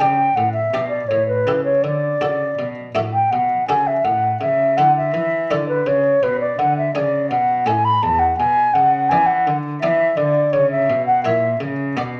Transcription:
0.00 C#3 D4 G4 D5 G5
0.35 A2 F#5
0.53 E5
0.72 B2 D4 G4 D5
0.89 D5
1.08 A2 C#5
1.28 B4
1.45 C#3 E4 G4 A4
1.65 C#5
1.83 D3 D5
2.20 C#3 D4 F#4 A4
2.58 B2
2.94 A2 D4 F#4 A4 E5
3.13 G5
3.31 B2 F#5
3.68 C#3 D4 F#4 A4 G#5
3.87 E5
4.04 A2 F#5
4.41 C#3 E5
4.77 D3 C#4 E4 A4 F#5
4.97 E5
5.14 E3
5.50 D3 C#4 E4 A4 D5
5.69 B4
5.86 C#3 C#5
6.23 B2 B4
6.40 D5
6.59 D3 F#5
6.78 E5
6.95 C#3 D4 G#4 D5
7.31 B2 F#5
7.66 A2 C#4 E4 A4 G#5
7.85 B5
8.02 E2 A5
8.19 F#5
8.38 B2 G#5
8.74 C#3 F#5
9.09 E3 B3 D4 D5 G#5
9.26 F#5
9.47 D3
9.81 E3 B3 D4 D5 E5
10.17 D3 D5
10.53 C#3 C#5
10.71 E5
10.89 B2
11.06 F#5
11.24 A#2 A#3 E4 C#5 E5
11.60 C#3
11.96 B2 B3 F#4 D5

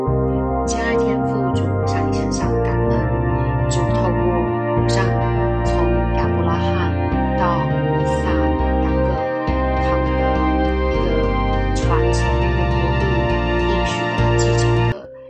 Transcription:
Already playing: A#3 C4 G4 A#4 D#5 C6
0.06 C2 C3 F5
0.35 C4
0.51 C2
0.65 A#3
0.94 C2 G4
1.23 C4
1.53 G1 A#3
1.82 G4
2.12 C4
2.41 A#1 A#2 F4 D5 A5 A#5
2.71 D4
2.86 C2
3.00 A3
3.30 F4
3.59 D4
3.89 A#1 A3
4.18 F4
4.47 D4
4.77 A#1 A#2 G5
5.06 C4
5.21 A#1 D4
5.35 A3
5.65 A#1 F4
5.94 D4
6.23 F2 A3
6.52 F4
6.82 D4
7.12 C2 C3 D#4 C5 A#5
7.41 C4
7.56 D2
7.70 A#3
8.00 G4
8.29 C4
8.59 C2 A#3
8.88 G4
9.17 C4
9.47 C2 C3 C6
9.76 C4
9.91 C2
10.06 A#3
10.35 C2 G4
10.65 C4
10.94 G1 A#3
11.23 G4
11.53 C4
11.82 A#1 A#2 F4 D5 A5 A#5
12.12 A3
12.27 C2
12.41 F3
12.71 D4
13.00 A3
13.29 A#1 F3
13.59 D4
13.88 A3
14.18 A#1 A#2
14.47 A3
14.62 A#1
14.76 F3

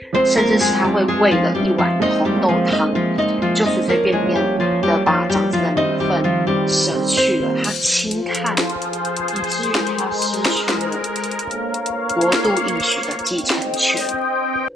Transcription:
0.13 F3 G#3 C4 C5
0.38 A#3 A#4
0.48 F3 G#3 C4
0.61 G#3 G#4
0.83 F3 G3 G#3 C4 G4
1.08 G#3 G#4
1.31 F3 F4
1.55 G3 G4
1.78 F3 F4
2.00 G#3 A#3 C4 D#4 D#5
2.25 G3 G4
2.36 G#3 A#3 C4
2.48 F3 F4
2.71 G#3 A#3 C4 D#4 D#5
2.95 F3 F4
3.18 G#3 A#3 C4 D#4 D#5
3.42 F3 F4
3.64 G#3 A#3 C4 D#4 D#5
3.88 F3 A#3 C#4 A#4
4.12 G#3 G#4
4.23 F3 A#3 C#4
4.35 G3 G4
4.58 F3 A#3 C#4 F4
4.83 G3 G4
5.06 F3 F4
5.30 G3 G4
5.53 F3 F4
5.75 D#3 G3 C4 D#4 D#5
6.00 G3 G4
6.10 D#3 G3 C4
6.24 F3 F4
6.45 D#3 G3 C4 G4
6.92 D#3 G3 C4
7.17 C4 C5
7.40 D#3 G3 A#3
7.64 F3 F4 G#4 C5, closed hi-hat, crash
7.76 closed hi-hat
7.99 closed hi-hat
8.11 closed hi-hat
8.35 closed hi-hat
8.46 closed hi-hat
8.57 finger snap, snare, closed hi-hat
8.70 closed hi-hat
8.82 closed hi-hat
8.93 closed hi-hat
9.05 closed hi-hat
9.17 closed hi-hat
9.28 closed hi-hat
9.36 closed hi-hat
9.44 closed hi-hat
9.52 G#3 A#4, closed hi-hat
9.63 closed hi-hat
9.74 finger snap, snare
9.87 closed hi-hat
9.98 closed hi-hat
10.22 closed hi-hat
10.34 closed hi-hat
10.45 finger snap, snare, closed hi-hat
10.57 closed hi-hat
10.68 finger snap, snare, closed hi-hat
10.81 closed hi-hat
10.92 closed hi-hat
11.04 closed hi-hat
11.16 closed hi-hat
11.24 closed hi-hat
11.31 closed hi-hat
11.39 A#3 C#5 F5, closed hi-hat
11.51 closed hi-hat
11.74 closed hi-hat
11.86 closed hi-hat
12.10 closed hi-hat
12.21 closed hi-hat
12.32 finger snap, snare, closed hi-hat
12.45 closed hi-hat
12.57 closed hi-hat
12.68 closed hi-hat
12.80 closed hi-hat
12.92 closed hi-hat
13.03 closed hi-hat
13.11 closed hi-hat
13.19 closed hi-hat
13.27 C4 C5 D#5 G5, closed hi-hat
13.38 closed hi-hat
13.49 finger snap, snare
13.62 closed hi-hat
13.74 closed hi-hat
13.97 open hi-hat
14.09 closed hi-hat

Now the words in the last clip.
甚至是他会为了一碗红豆汤，就随随便便的把长子的名分。舍去了，他轻看，以至于他失去了国度应许的继承权。